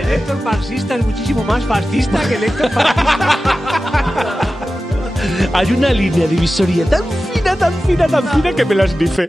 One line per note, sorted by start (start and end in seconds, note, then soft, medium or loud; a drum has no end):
0.00 0.24 G1 loud
0.00 3.90 A#3 medium
0.00 3.90 D4 medium
0.00 1.35 D4 medium
0.00 1.35 G4 medium
0.00 7.80 G4 medium
0.00 1.35 A#4 medium
0.00 1.97 D5 medium
0.00 1.35 G5 medium
0.00 kick loud
0.00 closed hi-hat medium
0.00 crash medium
0.00 cabasa soft
0.16 closed hi-hat soft
0.16 high conga medium
0.28 0.38 G2 loud
0.28 open hi-hat loud
0.28 cabasa medium
0.40 closed hi-hat medium
0.40 cabasa soft
0.52 0.62 G1 medium
0.52 kick loud
0.52 snare loud
0.52 closed hi-hat medium
0.52 cabasa soft
0.65 closed hi-hat soft
0.77 0.87 G2 medium
0.77 open hi-hat loud
0.77 cabasa medium
0.89 closed hi-hat medium
0.89 cabasa soft
1.01 1.11 G1 medium
1.01 kick loud
1.01 closed hi-hat medium
1.01 cabasa soft
1.14 closed hi-hat soft
1.26 1.36 G2 loud
1.26 kick medium
1.26 open hi-hat loud
1.26 cabasa medium
1.38 1.96 D4 medium
1.38 1.96 G4 medium
1.38 1.96 A#4 medium
1.38 1.96 G5 medium
1.38 closed hi-hat medium
1.38 high conga medium
1.38 cabasa soft
1.50 1.70 G1 loud
1.50 kick loud
1.50 snare loud
1.50 closed hi-hat medium
1.50 cabasa soft
1.62 closed hi-hat soft
1.74 1.94 G2 medium
1.74 open hi-hat loud
1.74 high conga medium
1.74 cabasa medium
1.86 closed hi-hat medium
1.86 cabasa soft
1.99 2.19 G1 loud
1.99 3.30 D4 medium
1.99 3.30 G4 medium
1.99 3.30 A#4 medium
1.99 9.16 C5 loud
1.99 3.30 G5 medium
1.99 kick loud
1.99 closed hi-hat medium
1.99 cabasa soft
2.11 closed hi-hat soft
2.23 2.33 G2 loud
2.23 open hi-hat loud
2.23 cabasa medium
2.35 closed hi-hat medium
2.35 cabasa soft
2.48 2.58 G1 medium
2.48 kick loud
2.48 snare loud
2.48 closed hi-hat soft
2.48 cabasa soft
2.60 closed hi-hat soft
2.72 2.82 G2 medium
2.72 open hi-hat loud
2.72 cabasa medium
2.84 closed hi-hat medium
2.84 cabasa soft
2.96 3.06 G1 medium
2.96 kick loud
2.96 closed hi-hat medium
2.96 cabasa soft
3.09 closed hi-hat soft
3.21 3.31 G2 loud
3.21 open hi-hat loud
3.21 cabasa medium
3.33 3.91 D4 medium
3.33 3.91 G4 medium
3.33 3.91 A#4 medium
3.33 3.91 G5 medium
3.33 closed hi-hat medium
3.33 cabasa soft
3.45 3.65 G1 loud
3.45 kick loud
3.45 snare loud
3.45 closed hi-hat medium
3.45 cabasa soft
3.57 closed hi-hat soft
3.70 3.90 G2 medium
3.70 open hi-hat loud
3.70 cabasa medium
3.82 closed hi-hat medium
3.82 cabasa soft
3.94 4.14 F1 loud
3.94 7.80 A3 medium
3.94 5.25 C4 medium
3.94 7.80 F4 medium
3.94 5.25 G4 medium
3.94 5.25 A4 medium
3.94 5.25 F5 medium
3.94 kick loud
3.94 closed hi-hat medium
3.94 cabasa soft
4.06 closed hi-hat soft
4.06 high conga medium
4.18 4.28 F2 loud
4.18 open hi-hat loud
4.18 cabasa medium
4.31 closed hi-hat medium
4.31 cabasa soft
4.42 4.53 F1 medium
4.42 kick loud
4.42 snare loud
4.42 closed hi-hat medium
4.42 cabasa soft
4.55 closed hi-hat soft
4.67 4.77 F2 medium
4.67 open hi-hat loud
4.67 cabasa medium
4.80 closed hi-hat medium
4.80 cabasa soft
4.91 5.01 F1 medium
4.91 kick loud
4.91 closed hi-hat medium
4.91 cabasa soft
5.04 closed hi-hat soft
5.16 5.26 F2 medium
5.16 kick medium
5.16 open hi-hat loud
5.16 cabasa medium
5.28 5.86 C4 medium
5.28 5.86 G4 medium
5.28 5.86 A4 medium
5.28 5.86 F5 medium
5.28 closed hi-hat medium
5.28 high conga medium
5.28 cabasa soft
5.40 5.60 F1 loud
5.40 kick loud
5.40 snare loud
5.40 closed hi-hat medium
5.40 cabasa soft
5.53 closed hi-hat soft
5.64 5.85 F2 medium
5.64 open hi-hat loud
5.64 high conga medium
5.64 cabasa medium
5.77 closed hi-hat medium
5.77 cabasa soft
5.89 6.09 F1 loud
5.89 7.08 C4 medium
5.89 7.08 G4 medium
5.89 7.08 A4 medium
5.89 7.08 F5 medium
5.89 kick loud
5.89 closed hi-hat medium
5.89 cabasa soft
6.01 closed hi-hat soft
6.13 6.23 F2 loud
6.13 open hi-hat loud
6.13 cabasa medium
6.25 closed hi-hat medium
6.25 cabasa soft
6.38 6.48 F1 medium
6.38 kick loud
6.38 snare loud
6.38 closed hi-hat soft
6.38 cabasa soft
6.50 closed hi-hat soft
6.62 6.72 F2 medium
6.62 open hi-hat loud
6.62 cabasa medium
6.74 closed hi-hat medium
6.74 cabasa soft
6.86 6.97 F1 medium
6.86 kick loud
6.86 closed hi-hat medium
6.86 cabasa soft
6.99 closed hi-hat soft
7.11 7.21 F2 medium
7.11 7.57 C4 medium
7.11 7.57 G4 medium
7.11 7.57 A4 medium
7.11 7.57 G5 medium
7.11 open hi-hat loud
7.11 cabasa medium
7.23 snare soft
7.23 closed hi-hat medium
7.23 cabasa soft
7.35 7.55 F1 loud
7.35 kick loud
7.35 snare loud
7.35 closed hi-hat medium
7.35 cabasa soft
7.48 closed hi-hat soft
7.60 7.80 F2 medium
7.60 7.81 C4 medium
7.60 7.81 G4 medium
7.60 7.81 A4 medium
7.60 7.81 F5 loud
7.60 open hi-hat loud
7.60 cabasa medium
7.72 open hi-hat medium
7.72 cabasa soft
7.84 8.04 C2 loud
7.84 9.16 G3 medium
7.84 9.15 C4 medium
7.84 9.16 C4 medium
7.84 9.15 D#4 medium
7.84 9.16 D#4 medium
7.84 9.15 G4 medium
7.84 9.15 D#5 medium
7.84 kick loud
7.84 closed hi-hat soft
7.84 cabasa soft
7.96 closed hi-hat soft
7.96 high conga medium
8.08 8.19 C3 loud
8.08 open hi-hat loud
8.08 cabasa medium
8.21 closed hi-hat soft
8.21 cabasa soft
8.33 8.43 C2 medium
8.33 kick loud
8.33 snare loud
8.33 closed hi-hat soft
8.33 cabasa soft
8.45 closed hi-hat soft
8.57 8.67 C3 medium
8.57 open hi-hat loud
8.57 cabasa medium
8.70 closed hi-hat medium
8.70 cabasa soft
8.82 8.92 C2 loud
8.82 kick loud
8.82 closed hi-hat medium
8.82 cabasa soft
8.94 closed hi-hat soft
9.06 9.16 C3 medium
9.06 kick medium
9.06 open hi-hat loud
9.06 cabasa medium